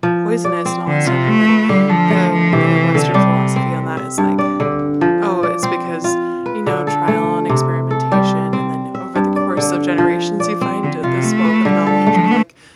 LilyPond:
<<
  \new Staff \with { instrumentName = "Kora" } { \time 12/8 \key f \lydian \tempo 4. = 96 r4 d''4. r4 b'4 a'4. | r4 a'8 g'4. r8 e''4 d''4. | r4 d''8 c''4. r8 b'4 a'4. | r4 a'8 g'4. r8 e''4 d''4. |
r4 d''4. r4 b'4 a'4. | }
  \new Staff \with { instrumentName = "Kora" } { \clef bass \time 12/8 \key f \lydian f4 r8 c'4 f'8 r4 d4 a4 | c4 r8 g4 c'8 r4 g,4 d4 | f4 r8 c'4 f'8 r4 d4 a4 | c4 r8 g4 c'8 r4 g,4 d4 |
f4 r8 c'4 f'8 r4 d4 a4 | }
  \new Staff \with { instrumentName = "Cello" } { \clef bass \time 12/8 \key f \lydian r2 d8 c8 a4 g8 f4 f8 | e4 d8 c4. r2. | r1. | r1. |
r2 d8 c8 a4 g4~ g16 f16 a32 b32 a16 | }
>>